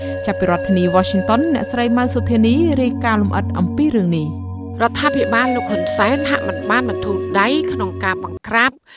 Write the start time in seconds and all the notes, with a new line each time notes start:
Already playing: F#2
0.00 C#5
2.51 A#3
2.56 C#4
3.81 A#3 C#4
5.02 C#5
5.43 F#5
5.68 D#5
6.09 C#5
6.62 F#4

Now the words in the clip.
ចាប់ពីរដ្ឋធានី Washington អ្នកស្រីម៉ៅសុធានីរាយការណ៍លម្អិតអំពីរឿងនេះ រដ្ឋាភិបាលលោកហ៊ុនសែនហាក់មិនបានបន្ធូរដៃក្នុងការបង្ក្រាប